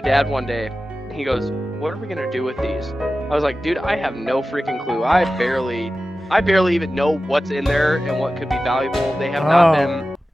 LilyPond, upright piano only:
\new Staff \with { instrumentName = "Upright piano" } { \time 6/8 \key b \major \tempo 4. = 47 << { fis''4. ais'4 bis'8 | cis''8 dis''4 cis''8 e''8 fis''16 gis''16 | ais''2 r4 | cis''8 dis''8 fis''8 dis''4 cis''8 | } \\ { <bis' dis''>4. <dis' fis'>4. | <e' gis'>8 <gis' b'>4. r4 | <cis'' e''>2 r4 | fis'4. fis'4. | } >> }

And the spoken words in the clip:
dad one day, he goes, "What are we gonna do with these?" I was like, "Dude, I have no freaking clue. I barely, I barely even know what's in there and what could be valuable. They have not Oh. been.